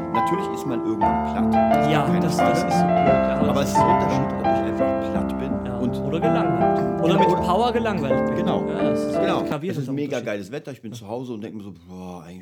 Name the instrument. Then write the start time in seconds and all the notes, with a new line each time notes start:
grand piano
Already playing: A2 E3 C4 E4 F5 G5 A5 B5 C6
0.14 G5 B5
0.33 G4
0.68 E4
1.01 D2 F5 A5
1.38 A2
1.53 E5 G5
1.71 D3 D5 F5
2.07 F3
2.39 C4 D5 F5
2.71 F3 G5
2.79 F5
2.89 E5
2.97 F5
3.06 C2 C5 E5
3.42 G2
3.75 C3 E5 A5
3.81 B5
3.88 F5 A5
4.11 C4
4.44 E4 E5 G5
4.79 C4 C5 E5
5.15 C2
5.51 G2
5.86 C3
6.22 E3 E4 E5 G5
6.43 F4 F5
6.60 G3 G4 E5 G5
6.98 E3 D5
7.18 A4 C5 A5
7.37 D2
7.74 A2
8.10 D3 C4 G4 C5
8.46 G3
8.79 A3 D4 D5
9.14 E4 G4 B4 E5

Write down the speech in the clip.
Natürlich ist man irgendwann platt, das ist ja, gar keine das, Frage. das ist so blöd. Ja, aber, aber es ist ein so. Unterschied, mhm. ob ich einfach platt bin ja. und oder gelangweilt. Oder genau, mit oder, Power gelangweilt bin. Genau. Ja, es ist genau. Es ist mega geiles Wetter, ich bin zu Hause und denke mir so, boah, eigentlich